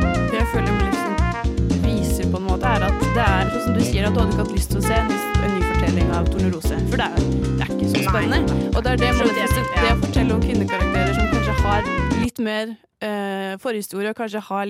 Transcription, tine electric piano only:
0.01 0.36 G#3 medium
0.01 0.36 C4 medium
0.01 0.36 D#4 medium
0.01 0.36 F4 medium
0.01 0.37 C5 medium
0.53 1.14 G#3 medium
0.53 1.14 C4 medium
0.53 1.15 D#4 medium
0.53 1.15 F4 medium
0.53 1.15 A#4 medium
1.44 1.70 G#3 medium
1.44 1.70 C4 medium
1.44 1.71 D#4 medium
1.44 1.71 F4 medium
1.44 1.71 A#4 medium
1.83 2.27 G#3 medium
1.83 2.27 C4 medium
1.83 2.27 D#4 medium
1.83 2.28 F4 medium
1.83 2.28 A#4 loud
2.48 3.01 G#3 medium
2.48 3.01 C4 medium
2.48 3.02 D#4 medium
2.48 3.02 F4 medium
2.48 3.02 A#4 medium
3.26 3.44 A3 medium
3.26 3.45 C#4 medium
3.26 3.45 E4 medium
3.26 3.45 F#4 medium
3.26 3.45 B4 medium
3.52 3.88 A3 medium
3.52 3.88 C#4 medium
3.52 3.88 E4 medium
3.52 3.88 F#4 medium
3.52 3.88 B4 medium
4.05 4.14 A3 medium
4.05 4.14 C#4 medium
4.05 4.14 E4 medium
4.05 4.14 F#4 medium
4.05 4.15 B4 loud
4.19 4.53 A3 medium
4.19 4.53 C#4 medium
4.19 4.54 E4 medium
4.19 4.54 F#4 medium
4.19 4.54 B4 loud
4.70 5.31 A3 medium
4.70 5.32 C#4 medium
4.70 5.32 E4 medium
4.70 5.32 F#4 medium
4.70 5.32 B4 medium
5.60 5.87 A3 medium
5.60 5.87 C#4 medium
5.60 5.87 E4 medium
5.60 5.88 F#4 medium
5.60 5.88 A4 medium
6.00 6.44 A3 medium
6.00 6.44 C#4 medium
6.00 6.44 E4 medium
6.00 6.44 F#4 medium
6.00 6.44 C#5 loud
6.64 7.16 A3 medium
6.64 7.17 C#4 medium
6.64 7.17 E4 medium
6.64 7.17 F#4 medium
6.64 7.17 G#4 medium
7.17 7.59 G3 medium
7.17 7.59 C4 medium
7.17 7.59 D4 medium
7.17 7.59 F4 medium
7.17 7.59 A#4 medium
7.69 8.04 G3 medium
7.69 8.05 C4 medium
7.69 8.05 D4 medium
7.69 8.05 F4 medium
7.69 8.05 C5 medium
8.20 8.30 G3 medium
8.20 8.30 C4 medium
8.20 8.30 D4 medium
8.20 8.30 F4 medium
8.20 8.30 A#4 loud
8.33 8.69 G3 loud
8.33 8.69 C4 medium
8.33 8.69 D4 medium
8.33 8.69 F4 medium
8.33 8.69 A#4 loud
8.85 9.47 G3 medium
8.85 9.47 C4 medium
8.85 9.47 D4 medium
8.85 9.47 F4 medium
8.85 9.48 G4 medium
9.76 10.03 G3 medium
9.76 10.03 C4 medium
9.76 10.03 D4 medium
9.76 10.03 F4 medium
9.76 10.03 A4 medium
10.16 10.59 G3 loud
10.16 10.60 C4 medium
10.16 10.60 D4 medium
10.16 10.60 F4 medium
10.16 10.60 A#4 loud
10.81 11.33 G3 medium
10.81 11.34 C4 medium
10.81 11.34 D4 medium
10.81 11.34 F4 medium
10.81 11.34 G4 medium
11.58 11.76 F#3 medium
11.58 11.76 B3 medium
11.58 11.77 C#4 medium
11.58 11.77 E4 medium
11.58 11.77 G#4 medium
11.85 12.20 F#3 medium
11.85 12.20 B3 medium
11.85 12.20 C#4 medium
11.85 12.21 E4 medium
11.85 12.21 G#4 medium

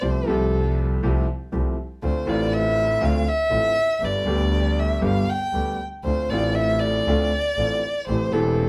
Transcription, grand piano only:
0.01 0.23 C2 soft
0.01 0.23 C3 soft
0.01 0.23 F3 soft
0.01 0.23 A3 soft
0.01 0.23 C4 soft
0.01 0.23 G4 soft
0.26 0.99 C2 medium
0.26 0.99 C3 medium
0.26 0.98 F3 medium
0.26 0.98 A3 medium
0.26 0.99 C4 medium
0.26 1.00 G4 medium
1.03 1.24 C2 medium
1.03 1.24 C3 medium
1.03 1.24 F3 medium
1.03 1.24 A3 medium
1.03 1.24 C4 medium
1.03 1.24 G4 medium
1.52 1.73 C2 soft
1.52 1.73 C3 soft
1.52 1.73 F3 soft
1.52 1.73 A3 soft
1.52 1.73 C4 soft
1.52 1.73 G4 soft
2.02 2.23 D2 soft
2.02 2.23 D3 soft
2.02 2.23 A3 soft
2.02 2.24 C4 soft
2.02 2.24 F4 soft
2.25 2.97 A1 medium
2.25 2.97 A2 medium
2.25 2.96 D3 medium
2.25 2.97 A3 medium
2.25 2.98 C4 medium
2.25 2.98 F4 medium
3.01 3.22 D2 medium
3.01 3.22 D3 medium
3.01 3.22 A3 medium
3.01 3.22 C4 medium
3.01 3.22 F4 medium
3.50 3.72 A1 soft
3.50 3.72 A2 soft
3.50 3.71 D3 soft
3.50 3.72 A3 soft
3.50 3.72 C4 soft
3.50 3.72 F4 soft
4.02 4.23 G1 soft
4.02 4.23 G2 soft
4.02 4.22 D3 soft
4.02 4.22 G3 soft
4.02 4.23 B3 soft
4.02 4.23 G4 soft
4.24 4.98 D2 medium
4.24 4.98 D3 medium
4.24 4.98 G3 medium
4.24 4.98 B3 medium
4.24 4.99 G4 medium
5.01 5.23 G1 medium
5.01 5.23 G2 medium
5.01 5.23 D3 medium
5.01 5.23 G3 medium
5.01 5.23 B3 medium
5.01 5.23 G4 medium
5.54 5.75 D2 soft
5.54 5.76 D3 soft
5.54 5.75 G3 soft
5.54 5.75 B3 soft
5.54 5.76 G4 soft
6.05 6.27 D2 soft
6.05 6.27 D3 soft
6.05 6.27 A3 soft
6.05 6.27 C4 soft
6.05 6.27 F4 soft
6.29 7.04 A1 medium
6.29 7.03 A2 medium
6.29 7.03 D3 medium
6.29 7.03 A3 medium
6.29 7.04 C4 medium
6.29 7.04 F4 medium
7.07 7.29 D2 medium
7.07 7.29 D3 medium
7.07 7.29 A3 medium
7.07 7.29 C4 medium
7.07 7.29 F4 medium
7.59 7.79 A1 soft
7.59 7.79 A2 soft
7.59 7.79 D3 soft
7.59 7.79 A3 soft
7.59 7.79 C4 soft
7.59 7.79 F4 soft
8.08 8.29 A1 soft
8.08 8.29 A2 medium
8.08 8.29 E3 soft
8.08 8.29 A3 soft
8.08 8.29 C4 soft
8.08 8.29 G4 soft
8.32 8.69 E1 medium
8.32 8.69 E2 medium
8.32 8.69 E3 medium
8.32 8.69 A3 medium
8.32 8.69 C4 medium
8.32 8.69 G4 medium

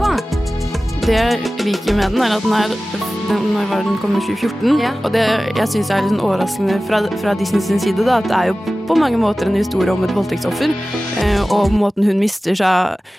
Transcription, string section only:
0.00 2.14 E3 medium
0.00 2.14 B3 medium
0.00 2.14 G#4 medium
2.16 4.40 F#2 medium
2.16 4.40 E3 medium
2.16 4.40 A4 medium
4.42 6.67 G#2 medium
4.42 6.67 D3 medium
4.42 6.67 B3 medium
6.69 8.93 F#2 medium
6.69 8.93 E3 medium
6.69 8.93 A3 medium
8.95 11.20 E2 medium
8.95 11.20 B2 medium
8.95 11.20 G#3 medium
11.22 11.77 F#3 medium
11.22 11.77 E4 medium
11.22 11.77 A4 medium

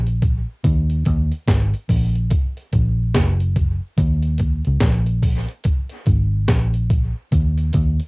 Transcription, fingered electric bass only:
0.00 0.44 A#1 medium
0.65 1.04 D#2 loud
1.07 1.31 D#2 medium
1.48 1.72 G#1 loud
1.90 2.29 A#1 medium
2.74 3.12 A#1 medium
3.15 3.79 F#1 medium
3.98 4.62 D#2 loud
4.67 4.81 C#2 medium
4.82 5.45 A#1 loud
6.07 6.46 G#1 medium
6.49 7.13 A#1 medium
7.33 7.72 D#2 loud
7.75 7.99 D#2 loud

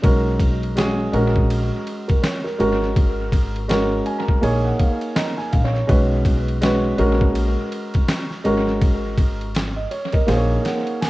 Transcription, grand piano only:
0.02 0.70 G#3 medium
0.02 0.70 C#4 medium
0.02 0.71 F#4 medium
0.02 0.71 A#4 loud
0.76 1.11 G#3 medium
0.76 1.11 C#4 medium
0.76 1.12 F#4 medium
0.76 1.14 G#4 loud
1.12 2.47 G#3 medium
1.12 2.47 C#4 medium
1.12 2.47 F#4 medium
1.12 1.87 A#4 loud
2.08 2.22 A#4 medium
2.22 2.43 C#5 medium
2.44 2.59 A#4 medium
2.58 3.60 G#3 medium
2.58 3.60 C#4 medium
2.58 3.60 F#4 medium
2.58 3.61 A#4 loud
3.68 4.42 G#3 medium
3.68 4.42 C#4 medium
3.68 4.43 F#4 medium
3.68 4.43 A#4 loud
4.06 4.17 G#5 medium
4.18 4.41 A#5 medium
4.41 5.76 A#3 medium
4.41 5.76 D#4 medium
4.41 5.77 G#4 medium
4.41 5.16 C#5 loud
4.41 4.63 G#5 medium
4.64 4.78 F#5 medium
4.79 5.13 F5 medium
5.16 5.61 D#5 medium
5.16 5.36 A#5 medium
5.37 5.52 G#5 medium
5.52 5.73 F5 medium
5.64 5.72 C#5 medium
5.74 6.09 C#5 medium
5.87 6.55 G#3 medium
5.87 6.56 C#4 medium
5.87 6.56 F#4 medium
5.87 6.56 B4 medium
6.61 6.96 G#3 medium
6.61 6.97 C#4 medium
6.61 6.97 F#4 medium
6.61 6.99 B4 loud
6.97 8.32 G#3 loud
6.97 8.33 C#4 medium
6.97 8.33 F#4 medium
6.97 8.33 A#4 loud
8.44 9.45 G#3 loud
8.44 9.45 C#4 medium
8.44 9.46 F#4 medium
8.44 9.46 A#4 loud
9.76 9.91 D#5 medium
9.91 10.12 C#5 medium
10.13 10.48 A#4 medium
10.13 10.27 D#5 medium
10.27 11.10 A#3 medium
10.27 11.10 D#4 medium
10.27 11.10 G#4 medium
10.27 10.36 C5 medium
10.27 10.62 F5 medium
10.35 11.10 C#5 loud
10.65 10.99 F#5 medium
11.01 11.10 G#5 medium

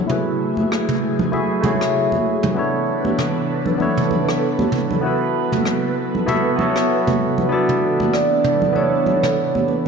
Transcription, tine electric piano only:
0.00 0.11 B3 medium
0.00 0.11 D4 medium
0.00 0.08 E4 medium
0.00 0.11 A4 medium
0.00 0.11 C#5 medium
0.07 1.28 A3 medium
0.07 1.29 E4 medium
0.07 1.30 F#4 medium
0.07 1.30 G#4 medium
0.11 1.31 B4 medium
1.32 1.60 A3 medium
1.32 1.60 E4 medium
1.32 1.61 F#4 medium
1.32 1.61 G#4 medium
1.32 1.61 E5 medium
1.61 2.52 A3 medium
1.61 2.53 E4 medium
1.61 2.53 F#4 medium
1.61 2.54 G#4 medium
1.66 2.55 C#5 medium
2.54 3.76 B3 medium
2.54 3.77 D4 medium
2.54 3.77 E4 medium
2.54 3.78 A4 medium
2.59 3.78 C#5 medium
3.78 5.00 B3 medium
3.78 5.00 D4 medium
3.78 5.01 E4 medium
3.78 5.01 A4 medium
3.82 5.02 C#5 medium
5.01 6.23 B3 medium
5.01 6.24 E4 medium
5.01 6.24 F#4 medium
5.01 6.25 A4 medium
5.06 6.26 B4 medium
6.26 6.55 B3 medium
6.26 6.55 E4 medium
6.26 6.55 F#4 medium
6.26 6.56 A4 medium
6.26 6.56 E5 medium
6.56 7.47 B3 medium
6.56 7.48 E4 medium
6.56 7.48 F#4 medium
6.56 7.49 A4 medium
6.61 7.50 C#5 medium
7.49 8.71 B3 medium
7.49 8.71 D4 medium
7.49 8.72 E4 medium
7.49 8.73 A4 medium
7.54 8.73 D5 medium
8.73 9.88 B3 medium
8.73 9.88 D4 medium
8.73 9.88 E4 medium
8.73 9.88 A4 medium
8.77 9.88 C#5 medium

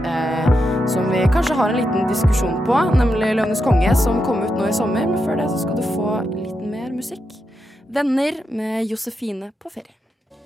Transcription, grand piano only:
0.00 0.42 A2 medium
0.00 0.43 A3 medium
0.00 0.44 C#4 medium
0.00 0.45 G#4 medium
0.45 3.86 B2 medium
0.45 3.88 B3 medium
0.49 3.88 D#4 medium
0.49 3.89 A4 medium
3.43 3.69 D#5 medium
3.72 3.91 F#5 medium
3.86 7.79 F#3 medium
3.90 7.83 C#4 medium
3.94 7.87 E4 medium
3.98 7.91 A4 medium

